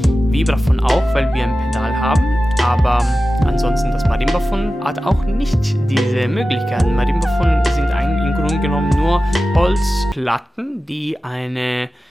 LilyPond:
<<
  \new Staff \with { instrumentName = "Soft synth lead" } { \time 4/4 \key d \minor \tempo 4 = 71 r4 e''8 a''2 g''8 | f''2 r4. fis''8 | a''8 f''4. a''4 bes''8 bes''8 | }
  \new Staff \with { instrumentName = "Ambient pad" } { \time 4/4 \key d \minor <a g' c''>1 | <d c' f'>2. r4 | <g f' g'>1 | }
  \new Staff \with { instrumentName = "FM electric piano" } { \time 4/4 \key d \minor <a, a c' g'>1 | <d c' d' f' g'>2. <gis fis' ais' b'>4 | <g f' a' bes'>2. <g f' g' bes'>4 | }
  \new Staff \with { instrumentName = "808-style bass" } { \clef bass \time 4/4 \key d \minor a,,8. a,,4 c,8. a,,8 e,16 a,,8. | d,,8. d,,8. r8 d,,8 gis,4. | g,,8. bes,,4.~ bes,,16 g,,8 g,16 g,,8. | }
  \new DrumStaff \with { instrumentName = "Drums" } \drummode { \time 4/4 <hh bd>8 hh16 bd16 <hh sn>4 hh8 <hh bd>8 <hh sn>16 bd16 hho8 | bd8. bd16 sn4 bd8 bd8 sn4 | <hh bd>8 hh16 bd16 <hh sn>4 hh8 <hh bd>8 <hh sn>16 bd16 hho8 | }
>>